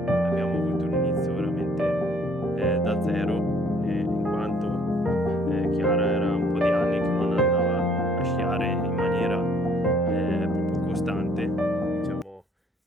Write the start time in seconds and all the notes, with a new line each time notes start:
Already playing: C3 F3 A#3 F4 A#4 D5
0.08 F2 D5
0.31 A#3 G4
0.53 D#3
0.74 A#3 G4
0.93 C3 C5
1.17 A#3 G4
1.38 D#3
1.59 A#3 G4
1.80 D5
2.01 A#3 G4
2.23 C3
2.42 A#3 G4
2.62 F2 C5
2.84 G#3 F4
3.05 D#3
3.25 G#3 F4
3.45 C3
3.66 G#3 F4
3.87 D#3
4.06 G#3 F4
4.25 G#4
4.47 G#3 F4
4.67 C3
4.87 G#3 F4
5.05 F2 A#4
5.26 A#3 G4
5.46 D3
5.65 A#3 G4
5.84 F3 C5
6.04 A#3 G4
6.23 D3
6.42 A#3 G4
6.61 D5
6.81 A#3 G4
7.01 F3
7.20 A#3 G4
7.38 F2 C5
7.58 A#3 F4
7.79 F3
7.98 A#3 F4
8.19 C3
8.39 A#3 F4
8.59 F3
8.79 A#3 F4
8.98 A#4
9.21 A#3 F4
9.43 C3
9.65 A#3 F4
9.84 F2 C5
10.07 A#3 D#4
10.28 G3
10.50 A#3 D#4
10.72 C3
10.93 A#3 D#4
11.15 G3
11.38 A#3 D#4
11.58 D5
11.82 A#3 D#4
12.03 C3